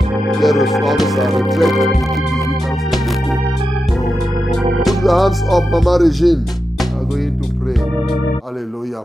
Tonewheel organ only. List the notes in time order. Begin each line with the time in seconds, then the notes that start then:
0.02 A#3 C4 G4 G#4
1.61 G3 A#3 C4 B4
1.65 C5
2.63 A#4
3.60 G#4
3.90 F3 A#3 B3
4.57 G4
7.78 D#3 A#3 D4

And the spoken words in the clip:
pour qu'elle reçoive sa retraite depuis 18 ans, c'est beaucoup. Oh. Put your hands up, Maman Régine. Are going to. Alléluia.